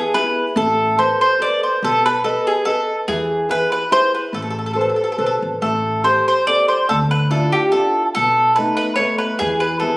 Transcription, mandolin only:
Already playing: G#4
0.14 B4
0.57 A4
0.99 C5
1.21 C5
1.42 D5
1.63 C5
1.84 A4
2.06 B4
2.24 A4
2.47 G#4
2.65 A4
3.08 G#4
3.51 B4
3.72 B4
3.92 C5
4.14 B4
4.34 A4
4.42 A4
4.50 A4
4.59 A4
4.66 A4
4.73 A4
4.81 A4
4.89 A4
4.96 A4
5.04 A4
5.12 A4
5.19 A4
5.26 A4
5.62 A4
6.04 C5
6.28 C5
6.47 D5
6.68 C5
6.89 A4
7.11 B4
7.31 A4
7.52 G4
7.72 A4
8.15 A4
8.56 B4
8.77 B4
8.96 C#5
9.18 B4
9.39 G#4
9.60 B4
9.80 A4

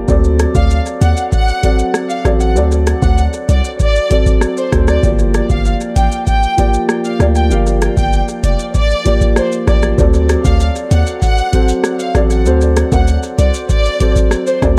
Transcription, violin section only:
0.55 F5
1.02 F#5
1.32 F#5
2.10 F5
2.41 F#5
3.03 F#5
3.49 D5
3.80 D5
4.57 C5
4.88 D5
5.50 F5
5.97 G5
6.27 G5
7.05 F5
7.35 G5
7.97 G5
8.44 D5
8.75 D5
9.37 C5
9.68 D5
10.45 F5
10.91 F#5
11.22 F#5
11.99 F5
12.30 F#5
12.92 F#5
13.38 D5
13.69 D5
14.47 C5

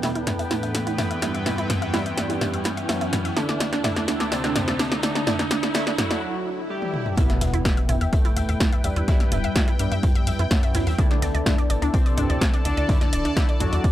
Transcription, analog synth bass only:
7.17 E2
7.41 E2
7.54 E2
7.65 E2
7.89 B1
8.01 E2
8.13 E2
8.37 E2
8.49 E2
8.60 E2
8.84 E2
8.96 E2
9.08 E2
9.32 E1
9.44 E2
9.56 G2
9.79 G2
9.92 G2
10.03 F#2
10.27 F#2
10.39 F#2
10.51 E2
10.75 E2
10.87 E2
10.99 D2
11.22 D2
11.35 D2
11.46 D2
11.70 A1
11.82 D2
11.94 D2
12.18 D2
12.30 D2
12.41 D2
12.65 D2
12.77 D2
12.89 D2
13.13 D1
13.25 D2
13.37 E2
13.60 E2
13.73 E2
13.84 E2

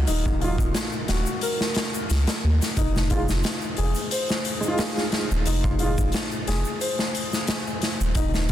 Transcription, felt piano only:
Already playing: F#4 A#4
0.07 D#4
0.41 F4
1.09 F#4
1.43 A#4
2.77 D#4
3.11 F4
3.78 G#4
4.12 C5
5.46 D#4
5.80 F4
6.48 G#4
6.81 C5
8.16 D#4

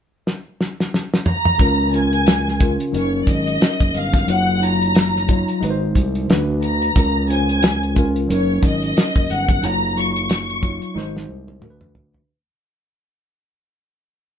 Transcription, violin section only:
1.28 A#5
1.95 G#5
2.95 C#5
3.23 D5
3.28 D#5
3.96 F5
4.30 F#5
4.64 A#5
6.64 A#5
7.30 G#5
8.32 C#5
8.66 D#5
9.32 F#5
9.65 A#5
9.98 C#6

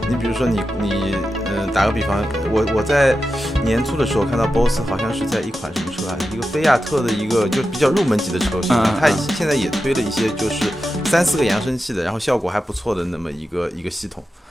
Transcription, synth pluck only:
0.03 C#5
0.14 E4
0.25 A4
0.36 E4
0.47 E4
0.58 G#4
0.69 E4
0.80 E4
0.91 C#5
1.02 E4
1.13 C#5
1.24 E4
1.35 E4
1.46 C#5
1.57 E4
1.68 E4
1.79 E5
1.90 G#4
2.01 C#5
2.12 G#4
2.23 G#4
2.34 B4
2.45 G#4
2.56 G#4
2.67 E5
2.78 G#4
2.89 F#5
3.00 G#4
3.11 G#4
3.22 E5
3.33 G#4
3.44 G#4
3.55 C#5
3.67 C#4
3.78 G#4
3.89 C#4
4.00 C#4
4.11 G#4
4.22 C#4
4.33 C#4
4.44 A4
4.55 C#4
4.66 B4
4.77 C#4
4.88 C#4
4.99 C#5
5.10 C#4
5.21 C#4
5.32 F#4 F#5
5.43 F#4
5.54 C#4 C#5
5.65 F#4
5.76 F#4
5.87 C#4 C#5
5.98 F#4
6.09 F#4
6.20 F#4 F#5
6.31 F#4
6.42 G#4 G#5
6.53 F#4
6.64 F#4
6.75 F#4 F#5
6.86 F#4
6.97 F#4
7.08 C#4 C#5
7.20 F#4
7.30 A3 A4
7.42 F#4
7.53 F#4
7.64 G#3 G#4
7.75 F#4
7.86 F#4
7.97 C#4 C#5
8.08 F#4
8.19 C#4 C#5
8.30 F#4
8.41 F#4
8.52 C#4 C#5
8.63 F#4
8.74 F#4
8.85 D4 D5
8.96 D4
9.07 B3 B4
9.18 D4
9.29 D4
9.40 A3 A4
9.51 D4
9.62 D4
9.73 D4 D5
9.84 D4
9.95 E4 E5
10.06 D4
10.17 D4
10.28 D4 D5
10.39 D4
10.50 D4
10.61 F#4 F#5
10.72 A4
10.83 D4 D5
10.94 A4
11.05 A4
11.16 C#4 C#5
11.28 A4
11.39 A4
11.50 F#4 F#5
11.61 A4

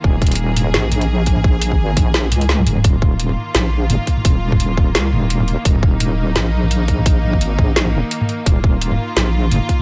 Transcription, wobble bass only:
0.04 D#1
0.74 A#1
1.79 G#1
1.97 A#1
2.32 C#2
2.67 D#1
2.84 D#1
3.55 A#1
3.90 F#1
4.25 D#1
4.95 C#2
5.13 D#1
5.65 D#1
6.36 A#1
7.41 G#1
7.58 A#1
7.94 D#1
8.46 D#1
9.16 A#1
9.51 F#1

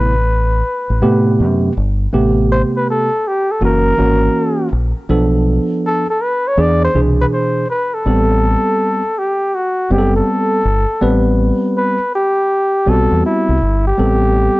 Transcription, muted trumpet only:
Already playing: B4
2.52 C5
2.76 B4
2.90 A4
3.27 G4
3.51 A4
3.65 A#4
5.86 A4
6.10 A4
6.23 B4
6.48 C#5
6.61 D5
6.85 C5
7.21 B4
7.33 C5
7.70 B4
7.94 A4
9.19 G4
9.55 F#4
9.92 G4
10.16 A4
11.77 B4
12.15 G4
12.89 A4
13.26 E4
13.87 G4

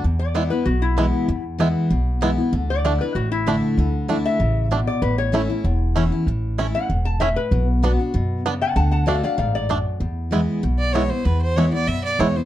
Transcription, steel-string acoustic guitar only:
0.04 E2
0.34 E3 G#3 B3 E4
0.51 B3 E4
0.66 B2
0.97 E3 G#3 B3 E4
1.29 E2
1.58 E3 G#3 B3 E4
1.90 B2
2.21 E3 G#3 B3 E4
2.38 B3 E4
2.53 D3
2.84 D3 A3 D4 E4
3.01 D4 E4
3.16 A2
3.46 D3 A3 D4 E4
3.78 D3
4.08 D3 A3 D4 E4
4.40 C#3
4.71 B2
5.02 A2
5.32 E3 A3 C#4 E4
5.50 C#4 E4
5.64 E2
5.96 E3 A3 C#4 E4
6.12 C#4 E4
6.28 A2
6.58 E3 A3 C#4 E4
6.75 C#4 E4
6.90 G#2
7.20 A2
7.52 B2
7.83 F#3 B3 D4 F#4
7.99 D4 F#4
8.14 B2
8.46 C#3
8.76 D3
9.06 D3 A3 D4 F#4
9.23 D4 F#4
9.38 G#2
9.69 F#2
10.00 E2
10.31 E3 G#3 B3 E4
10.63 B2
10.94 E3 G#3 B3 E4
11.11 B3 E4
11.25 E2
11.56 E3 G#3 B3 E4
11.72 B3 E4
11.88 B2
12.19 E3 G#3 B3 E4
12.36 B3 E4

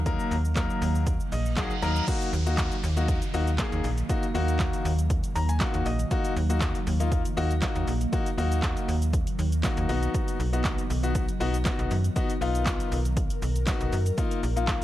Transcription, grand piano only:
0.06 F#3 A#3 D#4 A#4
0.56 F#3 A#3 D#4 A#4
1.32 D#5
1.57 F#3 A#3 D#4 G#4 F#5
1.82 F#3 A#3 D#4 A#4 A#5
2.08 A#3 D#4 F#4
2.46 A#3 D#4 F#4
2.96 A#3 D#4 F#4
3.34 A#3 D#4 F#4
3.59 A#3 D#4 G#4
4.09 A#3 D#4 F#4
4.34 A#3 D#4 F#4
5.36 A#5
5.49 G#5
5.60 A#3 D#4 F#4 F#5
5.86 D#5
6.11 A#3 D#4 F#4
6.49 A#3 D#4 F#4
7.00 A#3 D#4 F4
7.37 A#3 D#4 F#4
7.62 A#3 D#4 F#4
8.12 A#3 D#4 F#4
8.38 A#3 D#4 F#4
9.64 A#3 D#4 F#4
9.89 B3 D#4 F#4
10.53 B3 D#4 F#4
11.03 B3 D#4 F#4
11.40 B3 D#4 F#4
11.65 B3 D#4 F#4
12.16 B3 D#4 F#4
12.41 B3 D#4 F4
13.67 B3 D#4 F#4
14.18 A#3 D#4 F4
14.56 A#3 D#4 F4

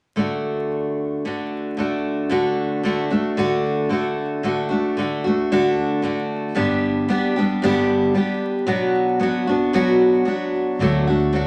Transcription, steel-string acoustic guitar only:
0.16 D3 A3 D4 F#4
1.25 D3 A3 D4 F#4
1.77 D3 A3 D4 F#4
2.30 D3 A3 D4 F#4
2.83 D3 A3 D4 F#4
3.10 A3 D4 F#4
3.37 D3 A3 D4 F#4
3.89 D3 A3 D4 F#4
4.43 D3 A3 D4 F#4
4.69 A3 D4 F#4
4.97 D3 A3 D4 F#4
5.24 A3 D4 F#4
5.52 D3 A3 D4 F#4
6.02 D3 A3 D4 F#4
6.55 G2 D3 G3 B3 D4 G4
7.09 G3 B3 D4 G4
7.36 G3 B3 D4 G4
7.62 G2 D3 G3 B3 D4 G4
8.14 G3 B3 D4 G4
8.66 B2 F#3 B3 D4 F#4
9.20 F#3 B3 D4 F#4
9.47 B3 D4 F#4
9.73 B2 F#3 B3 D4 F#4
10.25 F#3 B3 D4 F#4
10.80 D3 F#3 A3 D4 F#4
11.07 A3 D4 F#4
11.33 F#3 A3 D4 F#4

